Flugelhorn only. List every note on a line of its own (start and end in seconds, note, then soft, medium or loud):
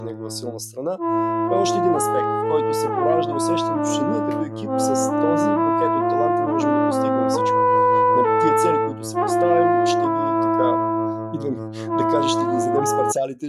1.00 1.49 E4 medium
1.48 1.96 F4 medium
1.95 2.44 G#4 medium
2.43 2.89 A4 medium
2.88 3.24 F4 medium
3.24 3.34 F4 soft
3.32 3.77 E4 medium
3.75 4.41 D4 medium
4.64 5.11 C4 medium
5.09 5.58 D4 medium
5.56 6.02 E4 medium
6.01 6.45 F4 medium
6.46 6.53 D4 medium
6.52 6.62 E4 medium
6.61 6.93 D4 medium
6.91 7.38 C4 medium
7.36 8.26 B4 medium
8.25 8.88 A4 loud
9.14 9.24 F4 medium
9.22 9.30 G#4 medium
9.28 10.06 F4 medium
10.04 11.44 E4 medium
11.89 12.34 E4 medium
12.34 12.45 E4 medium
12.45 12.80 F4 medium
12.78 13.13 G#4 medium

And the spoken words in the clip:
е негова силна страна. Това е още един аспект, в който се поражда усещането, че ние като екип с този букет от таланти можем да постигнем всичко. Нали, тия цели, които си поставим, ще ги така идвам да кажа, ще ги изедем с парцалите,